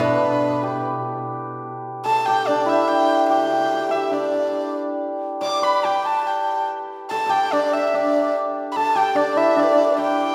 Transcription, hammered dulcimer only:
Already playing: D4 E4 A4
0.00 B3
0.63 G4
2.06 A4
2.27 G4
2.49 D4
2.66 E4
3.29 G4
3.37 G4
3.45 G4
3.53 G4
3.60 G4
3.64 G4
3.74 G4
3.80 G4
3.89 G4
3.95 G4
4.11 D4
5.41 D5
5.62 B4
5.84 G4
7.11 A4
7.26 G4 A4
7.53 D4
7.94 D4
8.76 A4
8.95 G4
9.15 D4
9.36 E4
9.57 D4
9.98 G4

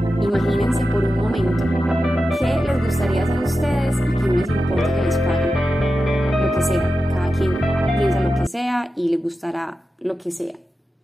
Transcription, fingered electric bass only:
Already playing: A1
0.34 A1
0.60 A1
1.38 A1
1.64 E2
2.42 E1
2.67 E1
3.45 E1
3.71 B1
4.49 F1
4.75 F1
5.53 F1
5.79 C2
6.56 F1
6.83 F1
7.61 F1
7.86 C2

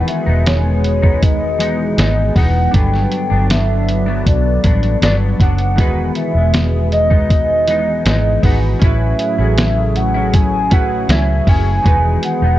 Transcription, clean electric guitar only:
Already playing: E3 G#3 B3 D#4
0.26 G#3 B3 D#4
1.02 G#3 B3 D#4
1.59 E3 G#3 B3 D#4
1.97 E3 G#3 B3 D#4
2.35 E3 G#3 B3 D#4
2.73 G2 F#3 B3 D4
3.30 F#3 B3 D4
4.06 F#3 B3 D4
4.63 G2 F#3 B3 D4
5.02 G2 F#3 B3 D4
5.41 F#3 B3 D4
5.78 E3 G#3 B3 D#4
6.36 G#3 B3
7.10 G#3 B3 D#4
7.67 E3 G#3 B3 D#4
8.05 E3 G#3 B3 D#4
8.43 E3 G#3 B3 D#4
8.81 A2 F#3 C#4 E4
9.38 F#3 C#4 E4
10.14 F#3 C#4 E4
10.71 A2 F#3 C#4 E4
11.08 A2 F#3 C#4 E4
11.47 A2 F#3 C#4 E4
11.85 E3 G#3 B3 D#4
12.42 G#3 B3 D#4

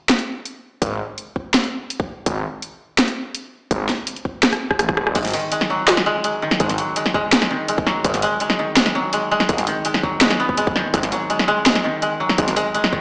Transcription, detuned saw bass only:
0.82 G#1
2.26 G#1
3.71 G#1
4.79 A1
4.97 D#1
5.16 G#1
6.60 G#1
8.05 G#1
9.49 G#1
10.94 G#1
12.38 G#1

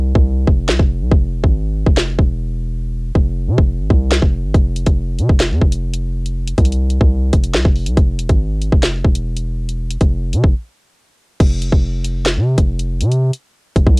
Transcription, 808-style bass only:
Already playing: C2
0.15 C2
0.47 F1
0.69 C2
0.79 F1
1.01 C2
1.11 F1
1.33 E1
1.44 G#1
1.87 F1
2.19 E1
3.15 F1
3.47 C3
3.58 F1
3.79 G#1
3.90 C2
4.22 F1
4.44 G#1
4.54 F1
4.87 F1
5.19 C3
5.29 F1
5.51 F2
5.62 F1
6.58 C2
7.01 C2
7.33 F1
7.54 C2
7.65 F1
7.86 C2
7.97 F1
8.19 E1
8.29 G#1
8.72 F1
9.04 E1
10.01 F1
10.33 C3
10.44 F1
11.40 F1
11.72 F1
12.37 C3
12.58 F1
13.01 C3
13.76 F1
13.87 C2

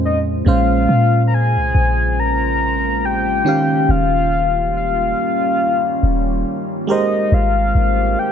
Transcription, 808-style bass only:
Already playing: F2
0.47 A#1
0.89 A#2
1.57 C2
1.75 A#1
3.89 D#1
6.03 D#1
7.32 G#1
7.75 G#1

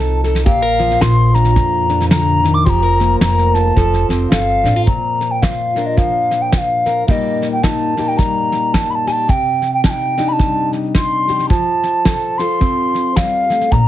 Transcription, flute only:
Already playing: A5
0.46 F5
1.01 C6
1.34 A#5
2.10 A#5
2.54 D6
2.65 C6
2.70 A#5
3.21 A#5
3.54 A5
4.30 F5
4.86 A#5
5.31 G5
5.42 F5
5.86 D#5
5.97 F5
6.42 G5
6.53 G5
6.58 F5
7.07 D#5 F5
7.52 G5
7.63 A5
8.08 G5
8.17 A#5
8.73 A5
8.90 B5
8.95 A5
9.07 G#5
9.12 A5
9.30 G5
9.74 G5
9.85 A5
9.90 G5
10.28 B5
10.33 A5
10.96 C6
11.50 A5
12.38 C6
13.16 F5
13.72 A#5

